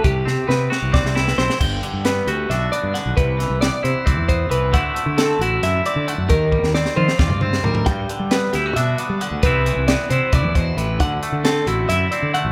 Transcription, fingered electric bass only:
\new Staff \with { instrumentName = "Fingered electric bass" } { \clef bass \time 7/8 \key g \major \tempo 4 = 134 c,8 c16 r16 c8 r16 c,8 c,8. b,,16 r16 | g,,8 r16 g,8. d,8 b,,8 r16 g,16 r16 b,,16 | c,8. c,8 r16 c16 r16 c,16 e,8. c,8 | d,8 r16 d8. a,,8 fis,8 r16 d16 r16 fis,16 |
ees,8. ees,8 r16 ees16 r16 ees,16 g,8. d,8 | g,8 r16 g8. d,8 b,8 r16 g16 r16 d,16 | c,8. c,8 r16 c16 r16 c,16 e,8. a,,8 | d,8 r16 d8. a,,8 fis,8 r16 d16 r16 a,,16 | }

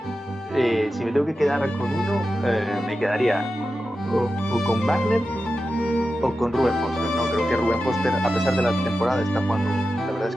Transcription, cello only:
\new Staff \with { instrumentName = "Cello" } { \clef bass \time 3/4 \key g \major \tempo 4 = 139 g,8 g,8 g,8 g,8 g,8 g,8 | \key g \minor g,2. | a,2. | g,2. |
ees,2. | \key g \major e,2. | fis,2. | g,2 c4 | }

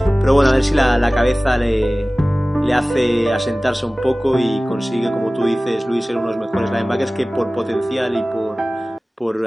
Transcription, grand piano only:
\new Staff \with { instrumentName = "Grand piano" } { \time 6/8 \key g \mixolydian \tempo 4. = 56 << { r2. | r2. | r2. | r2 e''8 g''8 | } \\ { g8 d'8 b'8 d''4 b'8 | d8 d'8 b'8 d''4 b'8 | c8 g8 e'8 g'4 e'8 | g,8 g8 e'8 g'4 e'8 | } >> }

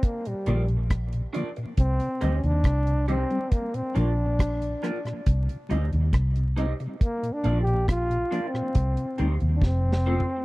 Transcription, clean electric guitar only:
\new Staff \with { instrumentName = "Clean electric guitar" } { \time 4/4 \key bes \major \tempo 4 = 69 r8 <d' f' bes' d''>8 r8 <d' f' bes' d''>8 r8 <ees' g' c'' ees''>8 r8 <ees' g' c'' ees''>8 | r8 <d' f' bes' d''>8 r8 <d' f' bes' d''>8 r8 <ees' g' c'' ees''>8 r8 <ees' g' c'' ees''>8 | r8 <d' f' bes' d''>8 r8 <d' f' bes' d''>8 r8 <c' ees' g' c''>8 r8 <c' f' a' c''>8 | }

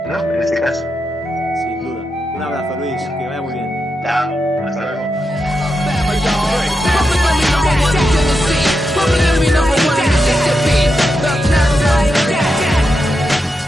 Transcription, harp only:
\new Staff \with { instrumentName = "Harp" } { \clef bass \time 4/4 \key e \dorian \tempo 4 = 54 e,8 b,8 e8 b8 fis,8 cis8 a8 e'8 | g,8 d8 g8 d'8 fis,8 d8 fis8 d'8 | e,8 b,8 d8 b8 d,8 a,8 d8 a8 | }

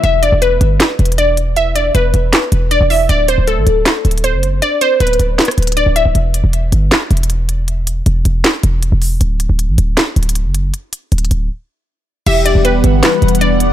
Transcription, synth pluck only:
\new Staff \with { instrumentName = "Synth pluck" } { \time 4/4 \key e \minor \tempo 4 = 157 e''8 d''8 b'2 d''8 r8 | e''8 d''8 b'2 d''8 e''8 | d''8 c''8 a'2 c''8 r8 | d''8 c''8 b'2 d''8 e''8 |
r1 | r1 | r1 | r1 |
e''8 d''8 b'2 d''8 r8 | }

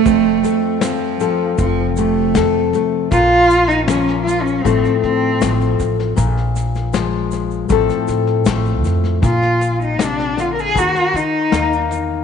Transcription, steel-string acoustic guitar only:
\new Staff \with { instrumentName = "Steel-string acoustic guitar" } { \time 4/4 \key f \phrygian \tempo 4 = 78 << { c'8 a8 c'8 a'8 c'8 a8 a'8 a8 | r4 bes4 <f a c' a'>4 a4 | r4 aes4 <f a c' a'>4 a4 | r2. ees'4 | } \\ { f,4. f4 c4. | bes,4 f4 a,4 f4 | bes,4 f4 a,4 f4 | bes,4 c8 d8 ees4 bes4 | } >> }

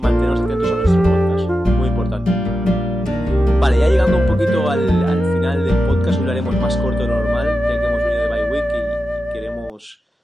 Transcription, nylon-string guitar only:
\new Staff \with { instrumentName = "Nylon-string guitar" } { \time 4/4 \key bes \major \tempo 4 = 148 << { <d' a' c''>4 r8 <d' a' c''>4 <d' a' c''>4. | <g d' f'>4 r8 <g d' f'>4 <g d' f'>4 <ees bes d'>8~ | <ees bes d'>8 <ees bes d'>4. <g bes e'>8 r8 <g bes e'>4 | <c' ees' a'>8 <c' ees'>4. <g c' d'>4 <g c' d'>4 |
<bes, g c' d'>1~ | <bes, g c' d'>1 | } \\ { bes2 f2 | bes,2 bes,2 | c2 c2 | f2 bes,2 |
r1 | r1 | } >> }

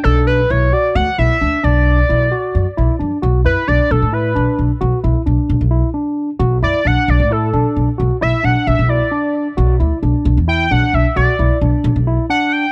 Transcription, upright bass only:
\new Staff \with { instrumentName = "Upright bass" } { \clef bass \time 7/8 \key b \minor \tempo 4 = 132 b,,4 b,,8 r8 d,16 r16 b,,16 r16 d,16 r16 | b,,4 b,,8 r8 fis,16 r16 b,,16 r16 fis,16 r16 | b,,8 fis,16 r16 b,,16 r16 b,,16 a,8. b,,16 r16 b,,16 r16 | b,,16 r16 b,,16 r16 b,,16 r16 b,,16 b,,8 r4 r16 |
b,,8 fis,16 r16 b,,16 r16 b,,16 a,8. b,,16 r16 b,,16 r16 | b,,16 r16 b,,16 r16 b,,16 r16 b,,16 b,,8 r4 r16 | b,,8 d,16 r16 b,,16 r16 b,,16 e,8. b,,16 r16 b,,16 r16 | b,,16 r16 b,,16 r16 b,,16 r16 b,,16 b,,8 r4 r16 | }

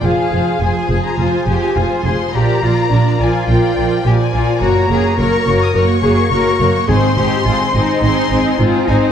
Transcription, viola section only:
\new Staff \with { instrumentName = "Viola section" } { \time 4/4 \key f \dorian \tempo 4 = 105 <f f'>8 <f f'>8 <f f'>8 <f f'>8 <f f'>8 <f f'>8 <f f'>8 <f f'>8 | <f f'>8 <f f'>8 <f f'>8 <f f'>8 <f f'>8 <f f'>8 <f f'>8 <f f'>8 | <bes ges'>8 <bes ges'>8 <bes ges'>8 <bes ges'>8 <bes ges'>8 <bes ges'>8 <bes ges'>8 <bes ges'>8 | <c' ees'>8 <c' ees'>8 <c' ees'>8 <c' ees'>8 <c' ees'>8 <c' ees'>8 <c' ees'>8 <c' ees'>8 | }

